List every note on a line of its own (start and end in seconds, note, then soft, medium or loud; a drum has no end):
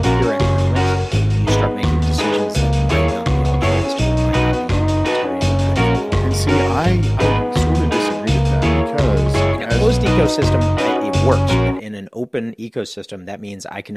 0.03 0.21 A#1 medium
0.03 0.13 A#3 medium
0.03 0.20 C#4 medium
0.03 0.23 C#4 medium
0.03 0.20 F#4 medium
0.03 0.23 F#4 medium
0.03 0.20 A#4 medium
0.03 0.24 A#4 medium
0.03 closed hi-hat medium
0.22 0.73 C#4 loud
0.22 closed hi-hat soft
0.39 1.03 F#1 medium
0.39 kick loud
0.39 cross-stick loud
0.39 closed hi-hat medium
0.58 closed hi-hat soft
0.75 0.91 C#4 medium
0.75 0.95 C#4 medium
0.75 0.92 F#4 medium
0.75 0.94 F#4 medium
0.75 0.92 A#4 medium
0.75 0.94 A#4 medium
0.75 open hi-hat medium
0.95 1.02 F#4 soft
0.95 1.01 A#4 soft
1.11 1.44 G#1 loud
1.11 closed hi-hat loud
1.30 closed hi-hat soft
1.47 1.64 G#1 loud
1.47 2.22 B3 medium
1.47 1.63 D#4 medium
1.47 1.66 D#4 medium
1.47 1.63 G#4 medium
1.47 1.67 G#4 medium
1.47 1.64 B4 medium
1.47 1.67 B4 medium
1.47 closed hi-hat medium
1.83 2.15 D#2 medium
1.83 kick loud
1.83 cross-stick loud
1.83 closed hi-hat medium
2.02 closed hi-hat medium
2.18 2.55 G#3 medium
2.18 2.34 D#4 medium
2.18 2.38 D#4 medium
2.18 2.35 G#4 medium
2.18 2.38 G#4 medium
2.18 2.35 B4 medium
2.18 2.38 B4 medium
2.18 closed hi-hat medium
2.37 muted clean electric guitar stroke soft
2.37 closed hi-hat soft
2.55 2.87 C#2 loud
2.55 2.89 A#3 medium
2.55 closed hi-hat loud
2.72 closed hi-hat medium
2.89 3.07 D#2 medium
2.89 3.30 A#3 medium
2.89 3.06 E4 medium
2.89 3.09 E4 medium
2.89 3.06 G#4 medium
2.89 3.10 G#4 medium
2.89 3.07 C#5 medium
2.89 3.10 C#5 medium
2.89 closed hi-hat medium
3.08 closed hi-hat soft
3.26 3.58 C#2 medium
3.26 3.82 B3 medium
3.26 kick loud
3.26 cross-stick loud
3.26 closed hi-hat medium
3.45 closed hi-hat soft
3.62 3.79 F#1 medium
3.62 3.81 E4 medium
3.62 3.78 E4 medium
3.62 3.81 G#4 medium
3.62 3.78 G#4 medium
3.62 3.81 C#5 medium
3.62 3.78 C#5 medium
3.62 open hi-hat medium
3.82 4.01 C#4 loud
3.98 4.30 B1 loud
3.98 4.55 D#4 loud
3.98 closed hi-hat loud
4.17 closed hi-hat soft
4.33 4.51 B1 medium
4.33 4.49 D#4 medium
4.33 4.52 D#4 medium
4.33 4.49 F#4 medium
4.33 4.53 F#4 medium
4.33 4.50 B4 loud
4.33 4.53 B4 loud
4.33 closed hi-hat medium
4.53 4.70 B3 medium
4.53 closed hi-hat soft
4.69 5.01 F#1 medium
4.69 5.27 D#4 loud
4.69 kick loud
4.69 cross-stick loud
4.69 closed hi-hat medium
4.88 closed hi-hat medium
5.05 5.21 D#4 medium
5.05 5.24 D#4 medium
5.05 5.21 F#4 loud
5.05 5.24 F#4 medium
5.05 5.21 B4 medium
5.05 5.25 B4 medium
5.05 closed hi-hat medium
5.23 5.80 C#4 medium
5.23 muted clean electric guitar stroke soft
5.41 5.73 F#1 loud
5.41 closed hi-hat loud
5.59 closed hi-hat medium
5.75 5.94 A#1 medium
5.75 5.98 A#3 medium
5.75 5.92 C#4 medium
5.75 5.95 C#4 medium
5.75 5.93 F#4 medium
5.75 5.96 F#4 medium
5.75 5.93 A#4 medium
5.75 5.96 A#4 loud
5.75 closed hi-hat medium
5.94 6.49 G#3 medium
5.94 closed hi-hat soft
6.12 6.75 F#1 medium
6.12 kick loud
6.12 cross-stick loud
6.12 closed hi-hat medium
6.31 closed hi-hat soft
6.47 6.64 C#4 medium
6.47 6.67 C#4 medium
6.47 6.64 F#4 medium
6.47 6.65 F#4 medium
6.47 6.64 A#4 medium
6.47 6.65 A#4 medium
6.47 open hi-hat medium
6.67 6.74 F#4 soft
6.67 6.74 A#4 soft
6.84 7.16 G#1 loud
6.84 closed hi-hat loud
7.03 closed hi-hat soft
7.19 7.37 G#1 medium
7.19 7.94 B3 medium
7.19 7.35 D#4 medium
7.19 7.38 D#4 medium
7.19 7.36 G#4 medium
7.19 7.39 G#4 medium
7.19 7.36 B4 loud
7.19 7.39 B4 loud
7.19 closed hi-hat medium
7.56 7.87 D#2 medium
7.56 kick loud
7.56 cross-stick loud
7.56 closed hi-hat medium
7.75 closed hi-hat medium
7.91 8.29 G#3 medium
7.91 8.10 D#4 medium
7.91 8.07 D#4 medium
7.91 8.10 G#4 medium
7.91 8.07 G#4 medium
7.91 8.11 B4 medium
7.91 8.08 B4 medium
7.91 closed hi-hat medium
8.10 muted clean electric guitar stroke soft
8.10 closed hi-hat soft
8.27 8.59 C#2 loud
8.27 9.01 A#3 medium
8.27 closed hi-hat loud
8.45 closed hi-hat medium
8.62 8.80 D#2 medium
8.62 8.78 E4 medium
8.62 8.82 E4 medium
8.62 8.79 G#4 medium
8.62 8.82 G#4 medium
8.62 8.79 C#5 medium
8.62 8.82 C#5 medium
8.62 closed hi-hat medium
8.98 9.30 C#2 medium
8.98 9.53 G#3 medium
8.98 kick loud
8.98 cross-stick loud
8.98 closed hi-hat medium
9.17 closed hi-hat soft
9.34 9.51 F#1 medium
9.34 9.53 E4 medium
9.34 9.50 E4 medium
9.34 9.53 G#4 medium
9.34 9.50 G#4 medium
9.34 9.51 C#5 medium
9.34 9.54 C#5 loud
9.34 closed hi-hat medium
9.70 10.02 B1 loud
9.70 10.09 B3 medium
9.70 closed hi-hat medium
9.89 closed hi-hat soft
10.05 10.23 B1 medium
10.05 10.25 D#4 medium
10.05 10.43 D#4 loud
10.05 10.22 F#4 medium
10.05 10.25 F#4 medium
10.05 10.22 B4 medium
10.05 10.25 B4 loud
10.05 10.22 D#5 loud
10.05 closed hi-hat medium
10.25 closed hi-hat soft
10.42 10.73 F#1 medium
10.42 10.81 D#4 loud
10.42 kick loud
10.42 cross-stick loud
10.42 closed hi-hat medium
10.61 closed hi-hat soft
10.77 11.80 C#4 loud
10.77 10.96 D#4 medium
10.77 10.93 F#4 medium
10.77 10.97 F#4 medium
10.77 10.94 B4 medium
10.77 10.97 B4 medium
10.77 10.94 D#5 medium
10.77 closed hi-hat medium
10.96 muted clean electric guitar stroke soft
11.13 11.45 F#1 loud
11.13 closed hi-hat loud
11.31 closed hi-hat medium
11.48 11.66 A#1 medium
11.48 11.65 C#4 medium
11.48 11.68 C#4 medium
11.48 11.65 F#4 medium
11.48 11.68 F#4 medium
11.48 11.65 A#4 medium
11.48 11.69 A#4 medium
11.48 closed hi-hat medium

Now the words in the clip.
pure economics you start making decisions that might not be altruistic or might not be utilitarian or good for all and see, I I sort of disagree with that because in a as closed ecosystem I, it works but in an open ecosystem that means i can